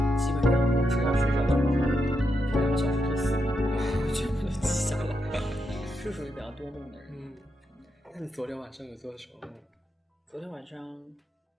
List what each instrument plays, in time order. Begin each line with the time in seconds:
Already playing: fretless electric bass G#1, grand piano C#3 C#4 F4 G#4
0.43 fretless electric bass A#1, grand piano A#2 A#3 C#4 F4 C5, tonewheel organ C#3 A#3 C#4 F4
0.52 grand piano C#5
0.79 tonewheel organ F#4
1.13 fretless electric bass G#1, tonewheel organ F4 G#4
1.47 fretless electric bass C#2, grand piano C#3 B3 D4 F4 C#5, tonewheel organ F3 B3 D4
1.84 fretless electric bass F#1, tonewheel organ A4
2.19 fretless electric bass G#1, tonewheel organ B4
2.53 fretless electric bass A1, grand piano C#3 A3 C#4 F#4 C#5, tonewheel organ F#3 A3 C#4 F#4
2.58 tonewheel organ A4
3.24 fretless electric bass G#1
3.57 fretless electric bass G#1, grand piano A3 C#4 F#4 G#4
3.66 grand piano A4
3.93 fretless electric bass F1
4.29 fretless electric bass F#1
4.62 fretless electric bass G#1, grand piano G#2 G#3 C4 D#4 C5, tonewheel organ D#3 G#3 C4 F4
5.01 tonewheel organ F#4
5.30 fretless electric bass F#1, tonewheel organ A#4
5.34 tonewheel organ G#4
5.66 fretless electric bass F#1, grand piano G#3 C4 D#4 F4, tonewheel organ C5
5.71 tonewheel organ D#4 G#4
5.75 grand piano F#4
6.03 fretless electric bass A#1
6.39 fretless electric bass C2
6.71 fretless electric bass C#2, grand piano F3 G#3 C#4 F4 C#5, tonewheel organ C#5
6.76 tonewheel organ F3 G#3 C#4 F4 G#4
7.44 fretless electric bass C2
7.77 fretless electric bass C2, grand piano G#3 C#4 F4 C#5
7.86 grand piano D#5
8.15 fretless electric bass A#1
8.49 fretless electric bass C2, tonewheel organ F3 G#3 C#4